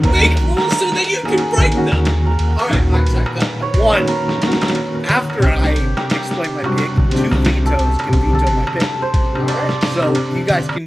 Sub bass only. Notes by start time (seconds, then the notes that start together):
0.04 D#2
0.37 A#1
1.92 D#2
2.40 D#2
2.73 D#2
3.07 A#1
5.43 C2
5.77 G1
7.32 C2
7.79 C2
8.12 C2
8.46 G1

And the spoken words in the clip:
make rules so that you can break them. All right, all right, sorry, go. One, after I explain my pick, two vetoes can veto my pick. Mm. All right. So you guys can